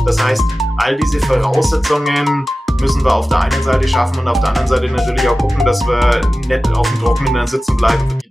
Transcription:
Already playing: A2 A#5
0.08 closed hi-hat
0.18 C6, clap, closed hi-hat
0.29 closed hi-hat
0.39 A1 C6, kick, closed hi-hat
0.49 closed hi-hat
0.60 A5, closed hi-hat
0.80 closed hi-hat
1.01 C2 C6, kick, closed hi-hat
1.12 closed hi-hat
1.22 C3 A#5, kick, clap, closed hi-hat
1.33 closed hi-hat
1.43 closed hi-hat
1.54 closed hi-hat
1.64 C2 A#5, kick, open hi-hat
1.75 closed hi-hat
1.85 C6, clap, closed hi-hat
1.96 closed hi-hat
2.06 C6, closed hi-hat
2.16 closed hi-hat
2.26 A#5, closed hi-hat
2.47 C6, closed hi-hat
2.68 D2 D6, kick, closed hi-hat
2.79 closed hi-hat
2.89 D2 C6, kick, closed hi-hat
3.00 closed hi-hat
3.10 closed hi-hat
3.31 D2 A#5, kick, closed hi-hat
3.41 closed hi-hat
3.51 C6, clap, closed hi-hat
3.62 closed hi-hat
3.72 F2 C6, kick, closed hi-hat
3.83 closed hi-hat
3.93 A5, closed hi-hat
4.14 closed hi-hat
4.35 G1 G5, kick, closed hi-hat
4.45 closed hi-hat
4.56 D2 F5, kick, clap, closed hi-hat
4.66 closed hi-hat
4.76 closed hi-hat
4.97 G1 F5, kick, open hi-hat
5.08 closed hi-hat
5.18 G5, clap, closed hi-hat
5.29 closed hi-hat
5.39 G2 G5, kick, closed hi-hat
5.50 kick, closed hi-hat
5.60 F5, closed hi-hat
5.81 G1 A#5, kick, closed hi-hat
6.02 A1 A5, kick, closed hi-hat
6.12 closed hi-hat
6.23 A1 C6, kick, closed hi-hat
6.33 closed hi-hat
6.43 closed hi-hat
6.64 A2 A#5, kick, closed hi-hat
6.75 closed hi-hat
6.85 C6, clap, closed hi-hat
6.96 closed hi-hat
7.06 A1 C6, kick, closed hi-hat
7.16 closed hi-hat
7.27 A5, closed hi-hat
7.47 closed hi-hat
7.68 C2 C6, kick, closed hi-hat
7.79 closed hi-hat
7.89 C3 A#5, kick, clap, closed hi-hat
8.00 closed hi-hat
8.10 closed hi-hat

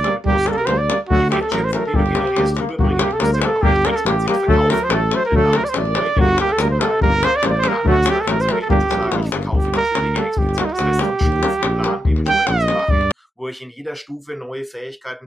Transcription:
Already playing: D5
0.04 G3 A#3, davul high
0.25 G1 G3 A#3 G4, davul low
0.46 G3 A#3 A4 A#4, davul high
0.51 A4 A#4
0.55 A4 A#4, davul high
0.61 A#4
0.66 D2 G3 A#3 C5, davul high
0.71 C5
0.78 D5
0.88 G3 A#3, davul high
1.08 D2 F#3 A3 F#4, davul low
1.13 F#4
1.29 F#3 A3 G4, davul high
1.35 G4
1.41 A4, davul high
1.46 A3 A4
1.51 A1 F#3 A#4, davul high
1.57 A#4
1.64 C5
1.72 F#3 A3 A#4 C5, davul high
1.80 A#4
1.86 A4
1.93 G1 G3 A#3 G4 A4, davul low
2.02 G4
2.06 davul high
2.15 G3 A#3, davul high
2.27 davul high
2.36 D2 G3 A#3, davul high
2.49 davul high
2.57 G3 A#3, davul high
2.69 davul high
2.79 G1 G3 A#3 F#4, davul low
2.83 G4
2.88 F#4 G4
2.94 F#4
2.99 G3 A#3 G4, davul high
3.04 G4
3.11 A4, davul high
3.16 A#3 A4, davul high
3.21 D2 G3 A#4
3.27 A#4
3.33 C5
3.41 G3 A#3 A4, davul high
3.47 A4
3.62 G1 G3 A#3 G4, davul low
3.68 G4
3.84 G3 A#3 A4 A#4, davul high
3.90 A#4
3.96 A4, davul high
4.04 A1 G3 A#3 G4, davul high
4.27 G3 A#3 G4, davul high
4.47 D2 F#3 A3 A4, davul low
4.69 F#3 A3 A#4, davul high
4.81 C5, davul high
4.89 A1 F#3 A3 A4, davul high
5.11 F#3 A3 C5, davul high
5.25 A#4
5.31 D2 F#3 A3, davul low
5.36 A4
5.53 F#3 A3 A#4, davul high
5.58 A#4
5.64 D5
5.69 C5
5.74 A1 F#3 A3 D5, davul high
5.80 D5
5.85 davul high
5.95 F#3 A3, davul high
6.06 davul high
6.17 G1 G3 A#3 F#4, davul low
6.38 G3 A#3 G4, davul high
6.49 A4, davul high
6.58 D2 G3 A#3 A#4, davul high
6.70 C5
6.80 G3 A#3 A4, davul high
7.01 G1 G3 A#3 A#4, davul low
7.21 G3 A#3 C5, davul high
7.25 C5
7.34 D5, davul high
7.43 A1 G3 A#3 C5, davul high
7.49 D5
7.56 C5
7.64 G3 A#3 A#4, davul high
7.68 A#4
7.85 D2 F#3 A3, davul low
7.89 F#4
8.06 F#3 A3 G4, davul high
8.10 G4
8.21 A4
8.26 A1 F#3 A3 A#4, davul high
8.40 C5
8.48 F#3 A3 A#4, davul high
8.61 A4
8.69 G1 G3 A#3 G4, davul low
8.81 davul high
8.90 A#1 G3 A#3, davul high
9.03 davul high
9.11 A1 G3 A#3, davul high
9.23 davul high
9.32 G1 G3 A#3, davul high
9.43 davul high
9.53 G1 G4, davul low
9.65 davul high
9.73 G3 A#3 A#4, davul high
9.95 D2, davul high
10.16 G3 A#3 A4, davul high
10.37 G1 G4, davul low
10.49 davul high
10.58 G3 A#3 F#4, davul high
10.65 D#4
10.73 F#4
10.79 D2, davul high
10.99 G3 A#3 G4, davul high
11.21 D#2, davul low
11.32 davul high
11.43 G3 A#3, davul high
11.63 A#1, davul high
11.84 G3 A#3, davul high
12.05 D#2, davul low
12.16 davul high
12.27 G3 A#3 G5, davul high
12.39 davul high
12.47 A#1 D#5, davul high
12.58 davul high
12.68 G3 A#3, davul high
12.79 davul high
12.88 G2 D5, davul low
13.01 davul high

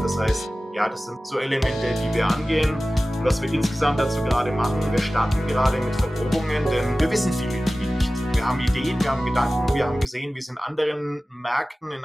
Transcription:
Already playing: F#1 F#3 G#3 A#3 C#4 G#4 A#4 C#5 F#5 A#5 B5
0.12 closed hi-hat
0.28 kick, crash
1.62 A1 A2 E3 A3 C#4 E4 A4 C#5, kick, crash
1.96 closed hi-hat
2.13 closed hi-hat
2.30 snare, closed hi-hat
2.63 kick, closed hi-hat
2.80 closed hi-hat
2.97 kick, closed hi-hat
3.13 closed hi-hat
3.30 A1, kick, closed hi-hat
3.48 closed hi-hat
3.63 snare, closed hi-hat
3.98 E4 A4 C#5, open hi-hat
4.14 closed hi-hat
4.30 G#1 G#2 G#3 E4 F#4 G#4 B4 E5, kick, closed hi-hat
4.64 closed hi-hat
4.82 closed hi-hat
4.98 snare, closed hi-hat
5.31 kick, closed hi-hat
5.49 closed hi-hat
5.65 kick, closed hi-hat
5.82 closed hi-hat
5.99 G#1, kick, closed hi-hat
6.16 closed hi-hat
6.32 snare, closed hi-hat
6.49 closed hi-hat
6.65 F#4 G#4 C#5, open hi-hat
6.83 closed hi-hat
6.99 B1 B2 F#3 B3 D#4 F#4 B4 D#5, kick, closed hi-hat
7.16 closed hi-hat
7.33 closed hi-hat
7.50 closed hi-hat
7.67 snare, closed hi-hat
7.84 closed hi-hat
8.00 kick, closed hi-hat
8.17 closed hi-hat
8.34 kick, closed hi-hat
8.50 closed hi-hat
8.67 B1, kick, closed hi-hat
8.84 snare, closed hi-hat
9.00 C#6, snare, closed hi-hat
9.18 B5
9.35 G#5, open hi-hat
9.51 F#5, closed hi-hat
9.68 F#1 C#3 F#3 C#4 G#4 A#4 F#5, kick, closed hi-hat
10.01 closed hi-hat

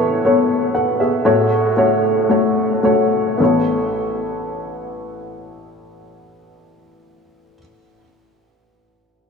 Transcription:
Already playing: A2 E3 B3 A4 C#5
0.25 B3 A4 C#5
0.75 A4 F#5
1.00 G#4 E5
1.25 A2 A3 F#4 C#5
1.77 A3 F#4 C#5
2.29 A3 F#4 C#5
2.83 A3 F#4 C#5
3.38 A1 B3 A4
3.44 C#5

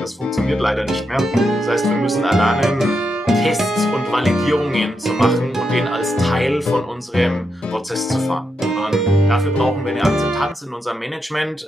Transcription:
Already playing: F2
0.21 C4 D#4 A4
0.38 C2 F3 C4 D#4 A4
0.87 F3 C4 D#4 A4
1.17 C4 A4
1.34 A#2 F3 G#3 D4 F4 G#4 A#4
1.83 F3 G#3 D4 F4 A#4
1.97 C#4
2.03 G4
2.14 D4 F4 A#4
2.31 F2 F3 G#3 D4 F4 G#4 A#4 F5
2.62 F4 D5
2.79 F3 G#3 D4 F4 A#4 D5
3.28 A#2 F3 G#3 D4 F4 G#4 A#4 F5
3.58 G#4 D#5
3.75 F3 G#3 D4 F4 A#4
4.07 D4 F4 A#4
4.24 F2 F3 G#3 D4 F4 A#4 D5
4.73 F3 G#3 D4 F4 A#4
5.03 D#4 C5
5.20 B2 F3 B3 D4 G#4 A#4 B4
5.52 D4 G#4
5.69 B2 F3 B3 D4 G#4 B4
6.00 B3 D4 G#4 B4
6.17 F2 B2 F3 B3 D4 G#4 B4
6.65 B2 F3 B3 D4 G#4 B4
7.14 F2 F3 C4 D#4 A4
7.62 F3 C4 D#4 A4
7.93 C4 D#4 A4
8.10 C3 F3 C4 D#4 A4
8.59 F3 C4 D#4 A4 C5
8.91 D4 A#4
9.06 G2 D3 F3 A#3 D4 G4
9.56 D3 F3 A#3 D4 G4
9.86 A#3 D4 G4
10.03 D2 D3 F3 A#3 D4 F4 G4 D5

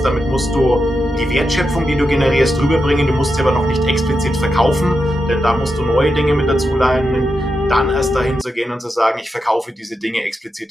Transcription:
Already playing: G1 D2 A#3
0.06 A#4
1.64 A4
2.16 A#4
2.68 A4
4.26 A#4
5.32 A4
6.36 G4

